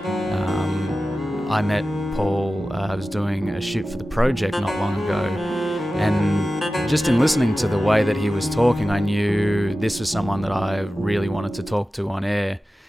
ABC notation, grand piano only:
X:1
M:4/4
L:1/8
Q:"Swing" 1/4=143
K:Ebm
V:1 name="Grand piano" clef=bass
A,,2 [A,CG] z [E,,E,]2 [A,CG] z | E,,2 [G,DE] z B,,,2 [G,DE] z | [B,,,B,,]2 [G,DE] z B,,,2 [G,DE] z | A,,2 [A,CG] z [E,,E,]2 [A,CG] z |
[E,,E,]2 [A,CG] z E,,2 [A,CG] z | [E,,E,]2 [G,DE] z [B,,,B,,]2 [G,DE] z | [B,,,B,,]2 [G,DE] z [B,,,B,,]2 [G,DE] z |]